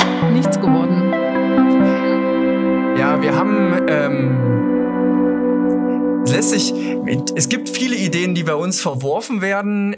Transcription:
0, 0, Header, 1, 5, 480
1, 0, Start_track
1, 0, Tempo, 500000
1, 9336, End_track
2, 0, Start_track
2, 0, Title_t, "Analog synth pad"
2, 0, Program_c, 0, 89
2, 0, Note_on_c, 0, 54, 82
2, 0, Note_on_c, 0, 59, 74
2, 0, Note_on_c, 0, 62, 74
2, 0, Note_on_c, 0, 71, 91
2, 180, Note_off_c, 0, 59, 0
2, 180, Note_off_c, 0, 62, 0
2, 181, Note_off_c, 0, 54, 0
2, 181, Note_off_c, 0, 71, 0
2, 215, Note_on_c, 0, 55, 80
2, 215, Note_on_c, 0, 64, 74
2, 216, Note_on_c, 0, 60, 72
2, 216, Note_on_c, 0, 72, 87
2, 3645, Note_off_c, 0, 55, 0
2, 3645, Note_off_c, 0, 60, 0
2, 3645, Note_off_c, 0, 64, 0
2, 3645, Note_off_c, 0, 72, 0
2, 3680, Note_on_c, 0, 59, 73
2, 3681, Note_on_c, 0, 62, 73
2, 3682, Note_on_c, 0, 54, 81
2, 3682, Note_on_c, 0, 71, 89
2, 7874, Note_off_c, 0, 54, 0
2, 7874, Note_off_c, 0, 59, 0
2, 7874, Note_off_c, 0, 62, 0
2, 7874, Note_off_c, 0, 71, 0
2, 9336, End_track
3, 0, Start_track
3, 0, Title_t, "Synth pluck"
3, 0, Program_c, 1, 84
3, 0, Note_on_c, 1, 54, 75
3, 0, Note_on_c, 1, 59, 100
3, 0, Note_on_c, 1, 62, 72
3, 0, Note_on_c, 1, 74, 89
3, 212, Note_on_c, 1, 52, 87
3, 213, Note_off_c, 1, 54, 0
3, 213, Note_off_c, 1, 62, 0
3, 214, Note_off_c, 1, 59, 0
3, 214, Note_off_c, 1, 74, 0
3, 429, Note_on_c, 1, 55, 83
3, 647, Note_on_c, 1, 60, 82
3, 1081, Note_on_c, 1, 76, 81
3, 1296, Note_off_c, 1, 52, 0
3, 1298, Note_on_c, 1, 64, 75
3, 1501, Note_off_c, 1, 60, 0
3, 1512, Note_off_c, 1, 55, 0
3, 1513, Note_on_c, 1, 60, 88
3, 1728, Note_on_c, 1, 55, 78
3, 2163, Note_off_c, 1, 76, 0
3, 2380, Note_off_c, 1, 64, 0
3, 2596, Note_off_c, 1, 60, 0
3, 2812, Note_off_c, 1, 55, 0
3, 9336, End_track
4, 0, Start_track
4, 0, Title_t, "Downlifter"
4, 0, Program_c, 2, 103
4, 0, Note_on_c, 2, 60, 87
4, 214, Note_off_c, 2, 60, 0
4, 9336, End_track
5, 0, Start_track
5, 0, Title_t, "Drums"
5, 0, Note_on_c, 9, 39, 95
5, 0, Note_on_c, 9, 42, 73
5, 94, Note_off_c, 9, 39, 0
5, 94, Note_off_c, 9, 42, 0
5, 9336, End_track
0, 0, End_of_file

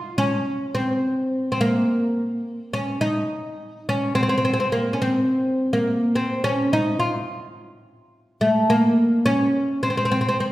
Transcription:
0, 0, Header, 1, 2, 480
1, 0, Start_track
1, 0, Tempo, 569260
1, 613, Time_signature, 4, 2, 24, 8
1, 8868, End_track
2, 0, Start_track
2, 0, Title_t, "Oud"
2, 0, Program_c, 0, 24
2, 0, Note_on_c, 0, 65, 100
2, 148, Note_off_c, 0, 65, 0
2, 151, Note_on_c, 0, 61, 92
2, 629, Note_on_c, 0, 60, 80
2, 636, Note_off_c, 0, 61, 0
2, 1270, Note_off_c, 0, 60, 0
2, 1280, Note_on_c, 0, 60, 61
2, 1336, Note_off_c, 0, 60, 0
2, 1355, Note_on_c, 0, 58, 87
2, 2305, Note_on_c, 0, 61, 79
2, 2330, Note_off_c, 0, 58, 0
2, 2534, Note_off_c, 0, 61, 0
2, 2538, Note_on_c, 0, 63, 85
2, 3275, Note_off_c, 0, 63, 0
2, 3279, Note_on_c, 0, 61, 86
2, 3496, Note_off_c, 0, 61, 0
2, 3500, Note_on_c, 0, 60, 85
2, 3554, Note_off_c, 0, 60, 0
2, 3564, Note_on_c, 0, 60, 63
2, 3609, Note_off_c, 0, 60, 0
2, 3619, Note_on_c, 0, 60, 66
2, 3677, Note_off_c, 0, 60, 0
2, 3690, Note_on_c, 0, 60, 60
2, 3739, Note_off_c, 0, 60, 0
2, 3749, Note_on_c, 0, 60, 69
2, 3806, Note_off_c, 0, 60, 0
2, 3824, Note_on_c, 0, 60, 63
2, 3868, Note_off_c, 0, 60, 0
2, 3878, Note_on_c, 0, 60, 63
2, 3934, Note_off_c, 0, 60, 0
2, 3982, Note_on_c, 0, 58, 75
2, 4159, Note_on_c, 0, 61, 58
2, 4161, Note_off_c, 0, 58, 0
2, 4214, Note_off_c, 0, 61, 0
2, 4230, Note_on_c, 0, 60, 72
2, 4828, Note_off_c, 0, 60, 0
2, 4832, Note_on_c, 0, 58, 70
2, 5190, Note_off_c, 0, 58, 0
2, 5190, Note_on_c, 0, 60, 76
2, 5426, Note_off_c, 0, 60, 0
2, 5430, Note_on_c, 0, 61, 88
2, 5666, Note_off_c, 0, 61, 0
2, 5675, Note_on_c, 0, 63, 82
2, 5895, Note_off_c, 0, 63, 0
2, 5898, Note_on_c, 0, 65, 70
2, 6228, Note_off_c, 0, 65, 0
2, 7091, Note_on_c, 0, 57, 74
2, 7331, Note_off_c, 0, 57, 0
2, 7334, Note_on_c, 0, 58, 89
2, 7805, Note_on_c, 0, 61, 93
2, 7826, Note_off_c, 0, 58, 0
2, 8284, Note_off_c, 0, 61, 0
2, 8287, Note_on_c, 0, 60, 77
2, 8338, Note_off_c, 0, 60, 0
2, 8348, Note_on_c, 0, 60, 57
2, 8400, Note_off_c, 0, 60, 0
2, 8410, Note_on_c, 0, 60, 64
2, 8466, Note_off_c, 0, 60, 0
2, 8476, Note_on_c, 0, 60, 65
2, 8519, Note_off_c, 0, 60, 0
2, 8529, Note_on_c, 0, 60, 72
2, 8598, Note_off_c, 0, 60, 0
2, 8608, Note_on_c, 0, 60, 60
2, 8662, Note_off_c, 0, 60, 0
2, 8673, Note_on_c, 0, 60, 69
2, 8738, Note_off_c, 0, 60, 0
2, 8772, Note_on_c, 0, 60, 65
2, 8868, Note_off_c, 0, 60, 0
2, 8868, End_track
0, 0, End_of_file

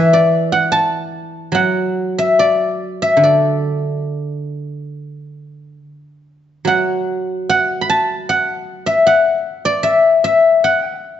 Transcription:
0, 0, Header, 1, 2, 480
1, 0, Start_track
1, 0, Tempo, 795756
1, 929, Tempo, 833333
1, 1887, Time_signature, 4, 2, 24, 8
1, 2849, Tempo, 898204
1, 3809, Tempo, 823045
1, 4289, Tempo, 787402
1, 5729, Tempo, 758534
1, 6579, End_track
2, 0, Start_track
2, 0, Title_t, "Guzheng"
2, 0, Program_c, 0, 107
2, 0, Note_on_c, 0, 52, 57
2, 0, Note_on_c, 0, 59, 27
2, 0, Note_on_c, 0, 62, 33
2, 0, Note_on_c, 0, 64, 37
2, 0, Note_on_c, 0, 76, 88
2, 80, Note_on_c, 0, 74, 70
2, 86, Note_off_c, 0, 64, 0
2, 178, Note_off_c, 0, 62, 0
2, 315, Note_on_c, 0, 78, 82
2, 343, Note_off_c, 0, 59, 0
2, 433, Note_on_c, 0, 81, 89
2, 916, Note_on_c, 0, 54, 52
2, 931, Note_off_c, 0, 78, 0
2, 933, Note_on_c, 0, 78, 70
2, 1001, Note_off_c, 0, 76, 0
2, 1182, Note_off_c, 0, 74, 0
2, 1289, Note_off_c, 0, 81, 0
2, 1300, Note_on_c, 0, 76, 72
2, 1396, Note_off_c, 0, 52, 0
2, 1420, Note_on_c, 0, 74, 75
2, 1780, Note_off_c, 0, 76, 0
2, 1782, Note_on_c, 0, 76, 72
2, 1857, Note_off_c, 0, 78, 0
2, 1866, Note_on_c, 0, 50, 49
2, 1903, Note_off_c, 0, 74, 0
2, 1906, Note_on_c, 0, 74, 64
2, 2361, Note_off_c, 0, 54, 0
2, 2773, Note_off_c, 0, 76, 0
2, 3320, Note_off_c, 0, 74, 0
2, 3323, Note_off_c, 0, 50, 0
2, 3797, Note_on_c, 0, 54, 46
2, 3811, Note_on_c, 0, 78, 78
2, 4288, Note_off_c, 0, 78, 0
2, 4290, Note_on_c, 0, 78, 86
2, 4484, Note_on_c, 0, 83, 60
2, 4534, Note_on_c, 0, 81, 82
2, 4773, Note_off_c, 0, 78, 0
2, 4776, Note_on_c, 0, 78, 84
2, 5125, Note_on_c, 0, 76, 74
2, 5242, Note_off_c, 0, 54, 0
2, 5245, Note_off_c, 0, 78, 0
2, 5248, Note_on_c, 0, 78, 86
2, 5307, Note_off_c, 0, 83, 0
2, 5417, Note_off_c, 0, 81, 0
2, 5605, Note_on_c, 0, 74, 83
2, 5712, Note_off_c, 0, 76, 0
2, 5715, Note_on_c, 0, 76, 88
2, 5971, Note_off_c, 0, 76, 0
2, 5973, Note_on_c, 0, 76, 81
2, 6223, Note_off_c, 0, 78, 0
2, 6226, Note_on_c, 0, 78, 83
2, 6574, Note_off_c, 0, 74, 0
2, 6579, Note_off_c, 0, 76, 0
2, 6579, Note_off_c, 0, 78, 0
2, 6579, End_track
0, 0, End_of_file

